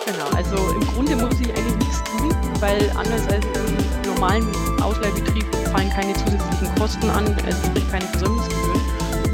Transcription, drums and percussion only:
0.01 snare
0.07 snare, open hi-hat, shaker
0.14 snare
0.20 snare, closed hi-hat, shaker
0.26 snare
0.32 kick, closed hi-hat, shaker
0.44 closed hi-hat, high conga, low conga, shaker
0.57 open hi-hat
0.68 closed hi-hat, shaker
0.81 kick, snare, closed hi-hat, shaker
0.94 closed hi-hat, shaker
1.06 open hi-hat, high conga
1.19 closed hi-hat, shaker
1.31 kick, closed hi-hat, shaker
1.43 finger snap, closed hi-hat, shaker
1.56 open hi-hat, low conga
1.69 closed hi-hat, high conga, shaker
1.81 kick, snare, closed hi-hat, shaker
1.93 closed hi-hat, shaker
2.06 finger snap, open hi-hat
2.18 finger snap, closed hi-hat, shaker
2.30 kick, closed hi-hat, shaker
2.43 closed hi-hat, high conga, low conga, shaker
2.55 kick, open hi-hat
2.68 closed hi-hat, shaker
2.80 kick, snare, closed hi-hat, shaker
2.93 closed hi-hat, shaker
3.05 open hi-hat, high conga
3.17 closed hi-hat, low conga, shaker
3.30 kick, closed hi-hat, shaker
3.42 finger snap, closed hi-hat, low conga, shaker
3.54 open hi-hat
3.67 snare, closed hi-hat, high conga, shaker
3.79 kick, snare, closed hi-hat, shaker
3.92 closed hi-hat, shaker
4.04 finger snap, open hi-hat
4.16 finger snap, closed hi-hat, shaker
4.29 kick, closed hi-hat, shaker
4.41 closed hi-hat, high conga, low conga, shaker
4.54 open hi-hat
4.66 closed hi-hat, shaker
4.78 kick, snare, closed hi-hat, shaker
4.91 closed hi-hat, shaker
5.03 open hi-hat, high conga
5.16 closed hi-hat, shaker
5.28 kick, closed hi-hat, shaker
5.40 finger snap, closed hi-hat, shaker
5.53 open hi-hat, low conga
5.65 closed hi-hat, high conga, shaker
5.77 kick, snare, closed hi-hat, shaker
5.90 closed hi-hat, shaker
6.02 finger snap, open hi-hat
6.14 finger snap, closed hi-hat, shaker
6.27 kick, closed hi-hat, shaker
6.40 closed hi-hat, high conga, low conga, shaker
6.52 kick, open hi-hat
6.65 closed hi-hat, shaker
6.77 kick, snare, closed hi-hat, shaker
6.89 closed hi-hat, shaker
7.01 open hi-hat, high conga
7.14 closed hi-hat, low conga, shaker
7.26 kick, closed hi-hat, shaker
7.39 finger snap, closed hi-hat, low conga, shaker
7.51 open hi-hat
7.64 snare, closed hi-hat, high conga, shaker
7.76 kick, snare, closed hi-hat, shaker
7.89 closed hi-hat, shaker
8.01 finger snap, open hi-hat
8.13 finger snap, closed hi-hat, shaker
8.25 kick, closed hi-hat, ride, shaker
8.38 closed hi-hat, high conga, low conga, shaker
8.50 open hi-hat, ride
8.63 closed hi-hat, shaker
8.75 kick, snare, closed hi-hat, ride, shaker
8.88 closed hi-hat, shaker
9.00 open hi-hat, ride, high conga
9.12 closed hi-hat, shaker
9.25 kick, closed hi-hat, ride, shaker

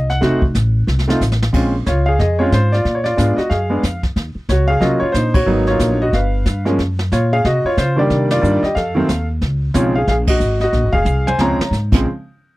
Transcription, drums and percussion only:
0.10 snare
0.22 brush sweep, kick, snare
0.42 kick
0.55 kick, snare, hi-hat pedal
0.88 snare
0.99 snare
1.10 snare
1.21 snare, hi-hat pedal
1.32 snare
1.42 snare
1.54 brush sweep, kick, snare, crash
1.86 kick, snare, hi-hat pedal
2.19 brush sweep, kick, snare
2.52 kick, snare, hi-hat pedal
2.73 snare
2.85 brush sweep, kick, snare
3.05 snare
3.18 kick, snare, hi-hat pedal
3.38 snare
3.51 brush sweep, kick, snare
3.83 kick, snare, hi-hat pedal
4.03 kick, snare
4.16 brush sweep, kick, snare
4.49 kick, snare, hi-hat pedal
4.81 brush sweep, kick, snare
5.14 kick, snare, hi-hat pedal
5.34 kick, crash
5.47 brush sweep
5.67 snare
5.79 kick, snare, hi-hat pedal
6.13 brush sweep, kick, snare
6.46 kick, snare, hi-hat pedal
6.66 snare
6.79 brush sweep, kick, snare
6.99 snare
7.12 kick, snare, hi-hat pedal
7.45 brush sweep, kick, snare
7.77 kick, snare, hi-hat pedal
8.10 brush sweep, kick, snare
8.31 snare, ride
8.44 hi-hat pedal
8.64 snare
8.76 brush sweep, kick, snare
9.09 kick, snare, hi-hat pedal
9.41 brush sweep, kick, snare
9.74 kick, snare, hi-hat pedal
10.08 brush sweep, kick, snare
10.27 kick, crash
10.40 hi-hat pedal
10.60 snare
10.73 brush sweep, kick, snare
10.93 kick
11.06 hi-hat pedal, high tom
11.28 high tom
11.39 snare
11.61 snare
11.73 snare, hi-hat pedal
11.92 kick, snare, crash

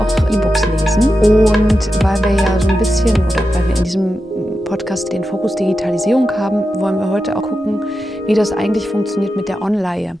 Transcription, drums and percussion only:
0.09 shaker
0.17 kick
0.32 shaker
0.55 low woodblock, shaker
0.63 cross-stick
0.78 shaker
0.86 low woodblock
1.01 shaker
1.24 shaker
1.47 shaker
1.54 cross-stick
1.70 kick, shaker
1.93 shaker
2.01 kick
2.16 shaker
2.23 cross-stick
2.38 low woodblock, shaker
2.46 cross-stick
2.61 kick, shaker
2.69 low woodblock
2.84 shaker
3.07 shaker
3.15 kick
3.30 shaker
3.38 cross-stick
3.53 shaker
3.76 shaker

